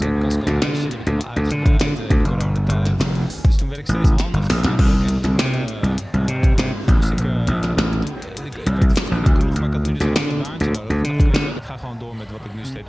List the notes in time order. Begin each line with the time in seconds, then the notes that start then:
0.01 D2, closed hi-hat
0.31 closed hi-hat
0.46 D2, snare, closed hi-hat
0.62 D3, snare, closed hi-hat
0.77 closed hi-hat
0.91 closed hi-hat
1.07 D2, closed hi-hat
1.21 closed hi-hat
1.36 D2, closed hi-hat
1.51 D3, closed hi-hat
1.66 kick, closed hi-hat
1.80 D3, snare, closed hi-hat
2.10 D2, kick, closed hi-hat
2.24 F#1, closed hi-hat
2.40 G1, closed hi-hat
2.56 closed hi-hat
2.69 G1, closed hi-hat
2.85 snare, closed hi-hat
2.99 F1, snare, closed hi-hat
3.15 closed hi-hat
3.30 open hi-hat
3.45 kick, closed hi-hat
3.59 closed hi-hat
3.75 closed hi-hat
3.89 A1, closed hi-hat
4.04 kick, closed hi-hat
4.18 snare, closed hi-hat
4.33 G1, closed hi-hat
4.49 A#1, snare, open hi-hat
4.64 B1, snare, closed hi-hat
4.79 C2, kick, crash
5.08 closed hi-hat
5.24 C2, snare, closed hi-hat
5.38 C3, snare, closed hi-hat
5.54 closed hi-hat
5.68 closed hi-hat
5.83 C2, closed hi-hat
5.98 closed hi-hat
6.14 C2, closed hi-hat
6.28 C3, closed hi-hat
6.43 kick, closed hi-hat
6.58 C3, snare, closed hi-hat
6.88 A#1, kick, closed hi-hat
7.02 A1, closed hi-hat
7.17 A#1, closed hi-hat
7.47 A#1, closed hi-hat
7.63 snare, closed hi-hat
7.77 A1, snare, closed hi-hat
7.93 closed hi-hat
8.07 closed hi-hat
8.22 closed hi-hat
8.37 closed hi-hat
8.53 closed hi-hat
8.66 C2, closed hi-hat
8.81 kick, closed hi-hat
8.96 snare, closed hi-hat
9.11 A#1
9.26 D2, kick, closed hi-hat
9.41 C#2, closed hi-hat
9.56 D2, closed hi-hat
9.85 closed hi-hat
10.00 D2, snare, closed hi-hat
10.16 D3, snare, closed hi-hat
10.31 closed hi-hat
10.45 closed hi-hat
10.60 D2, closed hi-hat
10.75 closed hi-hat
10.90 D2, closed hi-hat
11.04 D3, closed hi-hat
11.20 kick, closed hi-hat
11.34 D3, snare, closed hi-hat